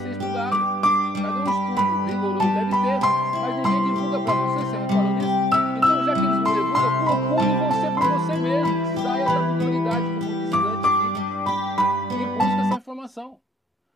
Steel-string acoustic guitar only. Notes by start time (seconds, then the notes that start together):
Already playing: G2 G3 B3 D4 G4
0.20 G4
0.52 G2
0.83 D4
1.15 G3
1.45 G4
1.77 G2
2.09 B3
2.40 G3
2.71 G4
3.01 C3
3.33 E4
3.64 G3
3.96 G4
4.27 C3
4.58 C4
4.89 G3
5.20 G4
5.51 C3
5.84 E4
6.15 G3
6.45 A4
6.76 C3
7.09 C4
7.40 G3
7.71 A4
8.02 E3
8.33 E4
8.65 G3
8.96 G4
9.28 E3
9.60 B3
9.91 G3
10.21 G4
10.52 G2
10.83 D4
11.15 G3
11.46 G4
11.78 G2
12.10 B3
12.40 G3
12.72 G4